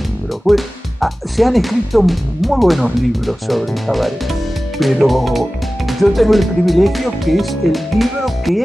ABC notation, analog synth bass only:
X:1
M:4/4
L:1/16
Q:"Swing 16ths" 1/4=113
K:Em
V:1 name="Analog synth bass" clef=bass
G,,,2 z A,,, z2 A,,, A,,, B,,, B,,, z B,,, z G,,, F,,, E,,, | A,,, z G,,, z2 B,,, z A,,, z A,, z A,, A,, A,,, z B,,, | E,,,2 z G,,, z2 G,,, G,,, B,,, B,,, z B,,, z G,,, A,,, E,,, | A,,, z B,,, z2 A,,, z A,,, ^C,,2 z A,,, z2 B,,, z |]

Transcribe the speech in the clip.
libro. Fue, se han escrito muy buenos libros sobre Tabaré, pero yo tengo el privilegio que es el libro que